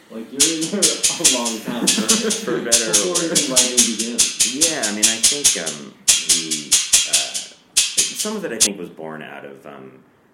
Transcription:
0.41 shaker soft
0.62 shaker soft
0.83 shaker soft
1.04 shaker medium
1.25 shaker soft
1.46 shaker soft
1.88 shaker soft
2.09 shaker medium
2.30 shaker soft
2.73 shaker medium
2.94 shaker soft
3.15 shaker soft
3.36 shaker soft
3.57 shaker medium
3.78 shaker medium
3.99 shaker soft
4.19 shaker soft
4.40 shaker medium
4.62 shaker soft
4.83 shaker soft
5.03 shaker soft
5.24 shaker medium
5.45 shaker medium
5.67 shaker soft
6.09 shaker medium
6.30 shaker medium
6.51 shaker soft
6.72 shaker soft
6.93 shaker medium
7.14 shaker medium
7.35 shaker soft
7.77 shaker medium
7.98 shaker medium
8.19 shaker soft
8.61 shaker soft

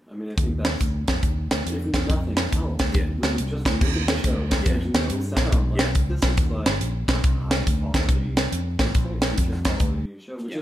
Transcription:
0.38 0.74 D#2 medium
0.38 kick loud
0.38 closed hi-hat medium
0.65 snare loud
0.65 closed hi-hat medium
0.81 1.04 D2 medium
0.81 kick medium
0.81 closed hi-hat medium
1.08 1.21 F2 medium
1.08 kick medium
1.08 snare medium
1.08 closed hi-hat medium
1.23 1.46 D#2 medium
1.23 kick medium
1.23 closed hi-hat medium
1.51 1.64 D2 medium
1.51 snare loud
1.51 closed hi-hat medium
1.66 1.89 F2 medium
1.66 closed hi-hat medium
1.94 2.07 E2 medium
1.94 kick medium
1.94 snare medium
1.94 closed hi-hat medium
2.10 2.46 F2 medium
2.10 kick loud
2.10 closed hi-hat medium
2.37 snare loud
2.37 closed hi-hat medium
2.53 2.76 D#2 medium
2.53 kick medium
2.53 closed hi-hat loud
2.79 2.93 D2 medium
2.79 kick medium
2.79 snare loud
2.79 closed hi-hat medium
2.94 3.18 D#2 medium
2.94 kick loud
2.94 closed hi-hat medium
3.23 3.36 D2 medium
3.23 snare loud
3.23 closed hi-hat medium
3.38 3.62 C2 medium
3.38 closed hi-hat medium
3.65 3.79 D2 medium
3.65 kick medium
3.65 snare loud
3.65 closed hi-hat medium
3.81 4.18 D#2 loud
3.81 kick loud
3.81 crash medium
4.08 snare loud
4.08 closed hi-hat medium
4.24 4.61 D2 medium
4.24 kick medium
4.24 closed hi-hat loud
4.51 kick medium
4.51 snare loud
4.51 closed hi-hat medium
4.66 4.90 F2 medium
4.66 kick loud
4.66 closed hi-hat medium
4.94 5.07 D#2 medium
4.94 snare loud
4.94 closed hi-hat medium
5.10 5.33 G2 loud
5.10 closed hi-hat medium
5.37 5.50 A#1 medium
5.37 kick medium
5.37 snare loud
5.37 closed hi-hat medium
5.52 5.96 B1 loud
5.52 kick loud
5.52 closed hi-hat medium
5.79 snare loud
5.79 closed hi-hat medium
5.95 6.19 C#2 medium
5.95 kick medium
5.95 closed hi-hat medium
6.22 6.36 B1 medium
6.22 kick medium
6.22 snare loud
6.22 closed hi-hat medium
6.37 6.61 D#2 loud
6.37 kick loud
6.37 closed hi-hat medium
6.65 6.79 G1 medium
6.65 snare loud
6.65 closed hi-hat medium
6.81 7.04 A#1 medium
6.81 closed hi-hat medium
7.08 7.21 B1 medium
7.08 kick medium
7.08 snare loud
7.08 closed hi-hat medium
7.24 7.61 C2 loud
7.24 kick loud
7.24 closed hi-hat medium
7.51 snare loud
7.51 closed hi-hat medium
7.67 7.90 D2 medium
7.67 kick medium
7.67 closed hi-hat loud
7.94 8.07 D#2 medium
7.94 kick medium
7.94 snare loud
7.94 closed hi-hat medium
8.09 8.46 C2 medium
8.09 kick loud
8.09 closed hi-hat medium
8.37 snare loud
8.37 closed hi-hat medium
8.52 8.75 F2 medium
8.52 closed hi-hat medium
8.79 8.93 A1 medium
8.79 kick medium
8.79 snare loud
8.79 closed hi-hat medium
8.95 9.32 A#1 medium
8.95 kick loud
8.95 closed hi-hat medium
9.22 snare loud
9.22 closed hi-hat medium
9.38 9.75 F2 loud
9.38 kick medium
9.38 closed hi-hat loud
9.65 kick medium
9.65 snare loud
9.65 closed hi-hat medium
9.80 10.04 D2 medium
9.80 kick loud
9.80 closed hi-hat medium

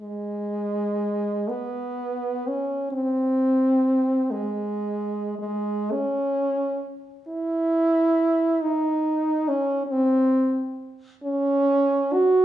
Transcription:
0.00 1.51 G#3 medium
1.49 2.49 B3 medium
2.47 2.92 C#4 soft
2.92 4.32 C4 medium
4.31 5.38 G#3 soft
5.39 5.93 G#3 soft
5.91 7.03 C#4 medium
7.28 8.63 E4 medium
8.62 9.50 D#4 medium
9.48 9.85 C#4 medium
9.86 9.93 C#4 soft
9.92 10.78 C4 medium
11.23 12.15 C#4 medium
12.13 12.45 F#4 medium

